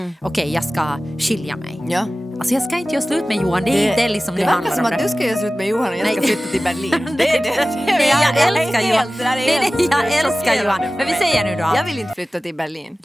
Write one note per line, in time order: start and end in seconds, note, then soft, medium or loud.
0.22 1.75 D#2 soft
0.47 1.50 A#2 soft
0.74 1.76 D#3 soft
1.27 1.78 F#3 soft
1.79 3.34 B2 soft
2.06 3.09 F#3 soft
2.33 3.36 B3 soft
2.59 2.84 F#5 soft
2.86 3.37 D#4 soft
2.86 3.10 D#5 soft
3.10 3.39 G#4 medium
3.10 3.36 C#5 soft
3.37 4.94 D#2 soft
3.37 3.66 A#4 soft
3.63 3.92 F5 medium
3.91 4.46 D#5 medium
4.43 4.96 C#4 soft
4.43 4.96 D#4 soft
4.43 4.97 F#4 soft
4.43 4.71 F#5 medium
4.69 4.97 F5 medium
4.95 5.32 D#5 medium
4.99 6.50 B2 soft
5.34 5.75 D#5 medium
5.74 6.01 A#4 medium
5.99 6.52 B3 soft
5.99 6.52 C#4 soft
5.99 6.52 D#4 soft
5.99 6.37 B4 medium
6.53 8.08 F2 soft
7.30 7.56 D#5 medium
7.57 8.10 A3 soft
7.57 8.10 D#4 soft
7.57 8.10 F4 soft
7.57 8.09 F5 medium
8.10 9.70 A#2 soft
8.10 8.38 F5 medium
8.36 9.49 A#4 medium
9.19 9.72 A#3 soft
9.19 9.73 D4 soft
9.19 9.73 F4 soft
9.46 9.74 G#4 soft
9.73 11.29 F#2 soft
9.73 9.98 A#4 medium
9.99 10.27 F5 medium
10.27 10.82 D#5 medium
10.79 11.31 A#3 soft
10.79 11.31 C#4 soft
10.79 11.32 F#4 soft
10.79 11.07 F#5 medium
11.06 11.33 F5 medium
11.31 12.13 G#2 soft
11.31 11.69 D#5 medium
11.70 12.07 F#5 medium
12.10 12.13 F5 medium